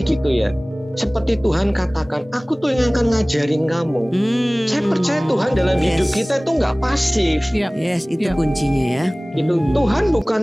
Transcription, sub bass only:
0, 0, Header, 1, 2, 480
1, 0, Start_track
1, 0, Key_signature, -3, "minor"
1, 0, Tempo, 689655
1, 9, Time_signature, 4, 2, 24, 8
1, 7110, End_track
2, 0, Start_track
2, 0, Title_t, "Sub bass"
2, 0, Program_c, 0, 38
2, 13, Note_on_c, 0, 36, 99
2, 413, Note_off_c, 0, 36, 0
2, 734, Note_on_c, 0, 36, 90
2, 1423, Note_off_c, 0, 36, 0
2, 1931, Note_on_c, 0, 36, 87
2, 2131, Note_off_c, 0, 36, 0
2, 2174, Note_on_c, 0, 38, 78
2, 2294, Note_off_c, 0, 38, 0
2, 3853, Note_on_c, 0, 36, 97
2, 4253, Note_off_c, 0, 36, 0
2, 4573, Note_on_c, 0, 36, 91
2, 5263, Note_off_c, 0, 36, 0
2, 5771, Note_on_c, 0, 29, 101
2, 5971, Note_off_c, 0, 29, 0
2, 6010, Note_on_c, 0, 31, 85
2, 6132, Note_off_c, 0, 31, 0
2, 6732, Note_on_c, 0, 34, 104
2, 7110, Note_off_c, 0, 34, 0
2, 7110, End_track
0, 0, End_of_file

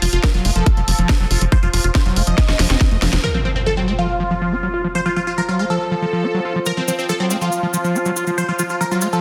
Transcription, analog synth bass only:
0, 0, Header, 1, 2, 480
1, 0, Start_track
1, 0, Key_signature, -1, "major"
1, 0, Tempo, 428571
1, 1704, Time_signature, 4, 2, 24, 8
1, 10305, End_track
2, 0, Start_track
2, 0, Title_t, "Analog synth bass"
2, 0, Program_c, 0, 38
2, 24, Note_on_c, 0, 29, 99
2, 92, Note_off_c, 0, 29, 0
2, 144, Note_on_c, 0, 29, 93
2, 212, Note_off_c, 0, 29, 0
2, 384, Note_on_c, 0, 29, 87
2, 451, Note_off_c, 0, 29, 0
2, 503, Note_on_c, 0, 29, 102
2, 571, Note_off_c, 0, 29, 0
2, 624, Note_on_c, 0, 29, 88
2, 691, Note_off_c, 0, 29, 0
2, 864, Note_on_c, 0, 29, 89
2, 932, Note_off_c, 0, 29, 0
2, 983, Note_on_c, 0, 29, 100
2, 1051, Note_off_c, 0, 29, 0
2, 1103, Note_on_c, 0, 29, 90
2, 1171, Note_off_c, 0, 29, 0
2, 1344, Note_on_c, 0, 29, 86
2, 1412, Note_off_c, 0, 29, 0
2, 1464, Note_on_c, 0, 29, 99
2, 1531, Note_off_c, 0, 29, 0
2, 1583, Note_on_c, 0, 29, 94
2, 1651, Note_off_c, 0, 29, 0
2, 1823, Note_on_c, 0, 29, 91
2, 1891, Note_off_c, 0, 29, 0
2, 1944, Note_on_c, 0, 29, 101
2, 2011, Note_off_c, 0, 29, 0
2, 2064, Note_on_c, 0, 29, 94
2, 2131, Note_off_c, 0, 29, 0
2, 2304, Note_on_c, 0, 29, 88
2, 2371, Note_off_c, 0, 29, 0
2, 2423, Note_on_c, 0, 29, 100
2, 2491, Note_off_c, 0, 29, 0
2, 2544, Note_on_c, 0, 29, 89
2, 2611, Note_off_c, 0, 29, 0
2, 2784, Note_on_c, 0, 29, 89
2, 2851, Note_off_c, 0, 29, 0
2, 2903, Note_on_c, 0, 29, 101
2, 2971, Note_off_c, 0, 29, 0
2, 3023, Note_on_c, 0, 29, 94
2, 3091, Note_off_c, 0, 29, 0
2, 3264, Note_on_c, 0, 29, 87
2, 3331, Note_off_c, 0, 29, 0
2, 3383, Note_on_c, 0, 29, 96
2, 3451, Note_off_c, 0, 29, 0
2, 3504, Note_on_c, 0, 29, 96
2, 3571, Note_off_c, 0, 29, 0
2, 10305, End_track
0, 0, End_of_file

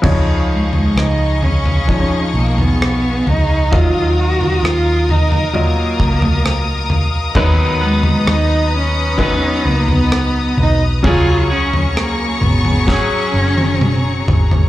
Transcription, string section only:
0, 0, Header, 1, 2, 480
1, 0, Start_track
1, 0, Tempo, 921659
1, 18, Time_signature, 4, 2, 24, 8
1, 1938, Tempo, 911854
1, 4818, Tempo, 925926
1, 7666, End_track
2, 0, Start_track
2, 0, Title_t, "String section"
2, 0, Program_c, 0, 48
2, 16, Note_on_c, 0, 68, 66
2, 17, Note_on_c, 0, 75, 62
2, 17, Note_on_c, 0, 85, 71
2, 18, Note_on_c, 0, 77, 58
2, 1918, Note_off_c, 0, 68, 0
2, 1919, Note_off_c, 0, 75, 0
2, 1919, Note_off_c, 0, 85, 0
2, 1930, Note_on_c, 0, 70, 72
2, 1931, Note_on_c, 0, 87, 75
2, 1936, Note_on_c, 0, 82, 63
2, 3830, Note_off_c, 0, 70, 0
2, 3832, Note_off_c, 0, 77, 0
2, 3851, Note_on_c, 0, 71, 74
2, 3854, Note_on_c, 0, 75, 66
2, 5752, Note_off_c, 0, 87, 0
2, 5756, Note_off_c, 0, 71, 0
2, 5758, Note_off_c, 0, 75, 0
2, 5772, Note_on_c, 0, 68, 74
2, 5772, Note_on_c, 0, 85, 89
2, 5775, Note_on_c, 0, 73, 73
2, 7666, Note_off_c, 0, 68, 0
2, 7666, Note_off_c, 0, 73, 0
2, 7666, Note_off_c, 0, 82, 0
2, 7666, Note_off_c, 0, 85, 0
2, 7666, End_track
0, 0, End_of_file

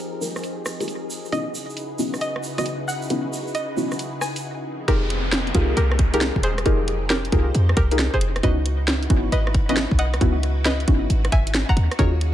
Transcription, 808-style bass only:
0, 0, Header, 1, 2, 480
1, 0, Start_track
1, 0, Tempo, 444444
1, 1429, Time_signature, 4, 2, 24, 8
1, 13323, End_track
2, 0, Start_track
2, 0, Title_t, "808-style bass"
2, 0, Program_c, 0, 38
2, 5271, Note_on_c, 0, 29, 95
2, 5962, Note_off_c, 0, 29, 0
2, 5991, Note_on_c, 0, 36, 91
2, 6195, Note_off_c, 0, 36, 0
2, 6230, Note_on_c, 0, 36, 81
2, 6814, Note_off_c, 0, 36, 0
2, 6869, Note_on_c, 0, 27, 99
2, 7108, Note_on_c, 0, 29, 82
2, 7124, Note_off_c, 0, 27, 0
2, 7171, Note_off_c, 0, 29, 0
2, 7190, Note_on_c, 0, 29, 95
2, 7882, Note_off_c, 0, 29, 0
2, 7910, Note_on_c, 0, 36, 90
2, 8115, Note_off_c, 0, 36, 0
2, 8151, Note_on_c, 0, 41, 99
2, 8355, Note_off_c, 0, 41, 0
2, 8389, Note_on_c, 0, 36, 102
2, 8734, Note_off_c, 0, 36, 0
2, 8788, Note_on_c, 0, 29, 88
2, 9081, Note_off_c, 0, 29, 0
2, 9108, Note_on_c, 0, 37, 94
2, 9801, Note_off_c, 0, 37, 0
2, 9828, Note_on_c, 0, 32, 94
2, 10034, Note_off_c, 0, 32, 0
2, 10068, Note_on_c, 0, 32, 82
2, 10653, Note_off_c, 0, 32, 0
2, 10707, Note_on_c, 0, 35, 99
2, 10947, Note_on_c, 0, 37, 83
2, 10963, Note_off_c, 0, 35, 0
2, 11011, Note_off_c, 0, 37, 0
2, 11028, Note_on_c, 0, 37, 95
2, 11721, Note_off_c, 0, 37, 0
2, 11748, Note_on_c, 0, 32, 93
2, 11954, Note_off_c, 0, 32, 0
2, 11988, Note_on_c, 0, 32, 97
2, 12194, Note_off_c, 0, 32, 0
2, 12229, Note_on_c, 0, 32, 102
2, 12573, Note_off_c, 0, 32, 0
2, 12627, Note_on_c, 0, 32, 83
2, 12691, Note_off_c, 0, 32, 0
2, 12707, Note_on_c, 0, 39, 94
2, 12833, Note_off_c, 0, 39, 0
2, 12949, Note_on_c, 0, 39, 91
2, 13323, Note_off_c, 0, 39, 0
2, 13323, End_track
0, 0, End_of_file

